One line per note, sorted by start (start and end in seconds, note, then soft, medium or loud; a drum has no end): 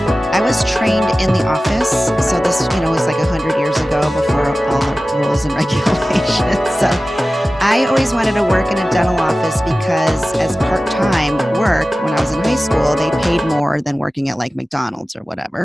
0.00 2.14 E5 medium
0.06 0.46 A1 loud
0.06 2.13 B3 medium
0.06 2.14 C#4 medium
0.06 2.15 E4 medium
0.06 2.16 F#4 medium
0.06 2.16 C#5 medium
0.06 2.16 A5 loud
0.06 kick loud
0.06 high agogo medium
0.06 shaker medium
0.11 2.16 F#4 medium
0.23 shaker soft
0.34 high agogo medium
0.34 shaker medium
0.49 0.84 A1 medium
0.49 shaker medium
0.60 kick medium
0.60 low woodblock medium
0.60 shaker medium
0.75 cross-stick loud
0.75 high agogo medium
0.75 shaker medium
0.87 1.11 F#1 loud
0.87 shaker loud
1.02 high agogo medium
1.02 shaker medium
1.13 kick loud
1.13 shaker medium
1.28 1.38 F#1 loud
1.28 mid tom medium
1.28 high agogo medium
1.39 1.53 A1 loud
1.39 shaker medium
1.55 high agogo medium
1.55 shaker soft
1.65 1.80 C#2 medium
1.65 kick loud
1.65 clap medium
1.65 low woodblock medium
1.65 shaker medium
1.80 1.92 A4 medium
1.80 1.92 C#5 medium
1.80 cross-stick loud
1.80 high agogo medium
1.80 shaker medium
1.92 2.06 B1 loud
1.92 2.06 C#5 medium
1.92 2.07 E5 medium
1.92 open hi-hat medium
1.92 shaker medium
2.07 2.17 A1 loud
2.07 2.33 A4 medium
2.07 2.33 C#5 medium
2.07 shaker medium
2.16 2.56 B1 loud
2.16 4.24 A3 medium
2.16 4.25 C#4 medium
2.16 4.25 D4 medium
2.16 6.35 A4 medium
2.16 5.83 B4 medium
2.16 5.83 C#5 medium
2.16 8.46 B5 medium
2.16 kick loud
2.16 high agogo medium
2.16 shaker medium
2.21 2.27 E4 medium
2.27 4.29 F#4 medium
2.34 shaker soft
2.44 cross-stick medium
2.44 high agogo medium
2.44 shaker medium
2.60 2.94 B1 loud
2.60 shaker medium
2.71 kick medium
2.71 clap medium
2.71 shaker medium
2.86 high agogo medium
2.86 shaker medium
2.97 3.46 B2 medium
2.97 cross-stick medium
2.97 shaker medium
3.12 high agogo medium
3.12 shaker soft
3.24 kick loud
3.24 shaker medium
3.39 high agogo medium
3.39 shaker medium
3.50 cross-stick medium
3.50 shaker medium
3.65 high agogo medium
3.65 shaker soft
3.76 4.00 B1 loud
3.76 kick medium
3.76 clap medium
3.76 low woodblock medium
3.76 shaker medium
3.91 high agogo medium
3.91 shaker soft
4.02 4.26 D2 loud
4.02 open hi-hat medium
4.02 shaker medium
4.18 shaker medium
4.27 4.67 B1 loud
4.27 5.83 A3 medium
4.27 5.83 C#4 medium
4.27 5.84 D4 medium
4.27 kick loud
4.27 high agogo medium
4.27 shaker medium
4.32 4.38 G#4 medium
4.38 5.88 A4 medium
4.44 shaker medium
4.55 high agogo medium
4.55 shaker medium
4.70 5.09 B1 loud
4.70 shaker medium
4.82 kick medium
4.82 clap medium
4.82 shaker medium
4.97 cross-stick medium
4.97 high agogo medium
4.97 shaker medium
5.08 5.56 B2 loud
5.08 shaker medium
5.23 high agogo medium
5.23 shaker soft
5.34 kick loud
5.34 shaker medium
5.50 high agogo medium
5.50 shaker medium
5.61 shaker medium
5.76 high agogo medium
5.76 shaker soft
5.86 6.11 B1 loud
5.86 6.39 A3 medium
5.86 6.39 C#4 medium
5.86 6.40 D#4 medium
5.86 6.40 F#4 medium
5.86 6.39 D#5 medium
5.86 6.39 F#5 medium
5.86 kick medium
5.86 clap medium
5.86 low woodblock medium
5.86 shaker medium
6.02 cross-stick loud
6.02 high agogo medium
6.02 shaker medium
6.13 6.27 B1 medium
6.13 open hi-hat medium
6.13 shaker medium
6.28 6.38 A1 medium
6.28 shaker medium
6.38 6.77 B1 loud
6.38 8.45 G#3 medium
6.38 8.46 B3 medium
6.38 8.47 D4 medium
6.38 8.48 G#4 medium
6.38 8.48 D5 medium
6.38 10.56 E5 medium
6.38 kick loud
6.38 high agogo medium
6.38 shaker medium
6.42 8.47 F#4 medium
6.55 shaker soft
6.66 cross-stick medium
6.66 high agogo medium
6.66 shaker medium
6.81 7.15 B1 loud
6.81 shaker medium
6.92 kick medium
6.92 clap medium
6.92 shaker medium
7.07 high agogo medium
7.07 shaker medium
7.18 7.67 B2 medium
7.18 cross-stick loud
7.18 shaker loud
7.33 high agogo medium
7.33 shaker soft
7.45 kick loud
7.45 shaker medium
7.60 high agogo medium
7.60 shaker medium
7.71 cross-stick medium
7.71 shaker medium
7.87 high agogo medium
7.87 shaker soft
7.97 8.21 B1 loud
7.97 kick medium
7.97 clap medium
7.97 low woodblock medium
7.97 shaker medium
8.12 high agogo medium
8.12 shaker soft
8.23 8.48 B1 medium
8.23 open hi-hat medium
8.23 shaker medium
8.39 shaker medium
8.48 8.88 A1 loud
8.48 10.56 B3 medium
8.48 10.56 C#4 medium
8.48 10.57 E4 medium
8.48 10.58 F#4 medium
8.48 13.60 C#5 medium
8.48 10.58 A5 loud
8.48 kick loud
8.48 high agogo medium
8.48 shaker medium
8.53 10.58 F#4 medium
8.65 shaker soft
8.76 high agogo medium
8.76 shaker medium
8.92 9.26 A1 loud
8.92 shaker medium
9.02 kick medium
9.02 low woodblock medium
9.02 shaker medium
9.18 cross-stick medium
9.18 high agogo medium
9.18 shaker soft
9.29 9.78 A2 loud
9.29 shaker medium
9.44 high agogo medium
9.44 shaker soft
9.55 kick loud
9.55 shaker medium
9.70 mid tom medium
9.70 high agogo medium
9.82 shaker medium
9.97 high agogo medium
9.97 shaker soft
10.08 10.32 A1 loud
10.08 kick medium
10.08 clap medium
10.08 low woodblock medium
10.08 shaker medium
10.23 cross-stick loud
10.23 high agogo medium
10.23 shaker medium
10.34 10.48 A1 medium
10.34 open hi-hat medium
10.34 shaker medium
10.49 10.59 F#1 medium
10.49 shaker medium
10.59 10.98 B1 loud
10.59 12.66 A3 medium
10.59 13.60 A3 medium
10.59 12.67 C#4 medium
10.59 12.68 D4 medium
10.59 13.60 B4 medium
10.59 13.60 B5 loud
10.59 kick loud
10.59 high agogo medium
10.59 shaker medium
10.63 12.68 F#4 medium
10.76 shaker soft
10.87 cross-stick medium
10.87 high agogo medium
10.87 shaker medium
11.02 11.36 B1 loud
11.02 shaker medium
11.13 kick medium
11.13 clap medium
11.13 shaker medium
11.28 high agogo medium
11.28 shaker soft
11.39 11.88 B2 loud
11.39 cross-stick medium
11.39 shaker medium
11.55 high agogo medium
11.55 shaker soft
11.66 kick loud
11.66 shaker medium
11.81 high agogo medium
11.81 shaker medium
11.92 cross-stick medium
11.92 shaker medium
12.08 high agogo medium
12.08 shaker soft
12.18 12.43 B1 loud
12.18 kick medium
12.18 clap medium
12.18 low woodblock medium
12.18 shaker medium
12.33 high agogo medium
12.33 shaker medium
12.44 12.69 D2 loud
12.44 open hi-hat medium
12.44 shaker medium
12.60 shaker medium
12.69 13.09 B1 loud
12.69 13.60 A3 medium
12.69 13.60 C#4 medium
12.69 13.60 D4 medium
12.69 kick loud
12.69 high agogo medium
12.69 shaker medium
12.74 13.60 G#4 medium
12.86 shaker soft
12.97 high agogo medium
12.97 shaker medium
13.13 13.51 B1 loud
13.13 shaker medium
13.24 kick medium
13.24 clap medium
13.24 shaker medium
13.38 cross-stick loud
13.38 high agogo medium
13.38 shaker medium
13.50 13.60 B2 loud
13.50 shaker medium